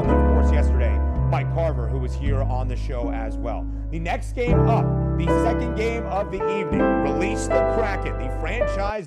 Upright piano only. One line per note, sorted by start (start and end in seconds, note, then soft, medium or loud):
0.00 4.47 F3 soft
0.00 4.49 G#3 soft
0.05 4.50 B3 soft
0.05 3.37 B4 medium
0.09 4.52 D#4 soft
0.09 3.38 F4 soft
3.02 4.51 C#4 soft
4.47 8.90 E3 soft
4.47 6.70 G3 soft
4.52 5.28 D4 soft
4.52 5.28 E4 soft
4.52 5.22 A4 medium
5.27 7.45 D4 soft
5.27 6.78 E4 medium
5.27 6.33 B4 medium
6.40 6.72 A4 medium
6.72 8.90 G3 soft
6.72 8.90 A3 soft
6.72 8.90 C4 soft
6.79 8.90 E4 medium
6.79 7.50 G4 medium
6.79 7.46 C5 medium
7.50 8.90 G4 medium
7.50 8.90 B4 medium
7.50 8.63 E5 medium
8.61 8.90 D5 medium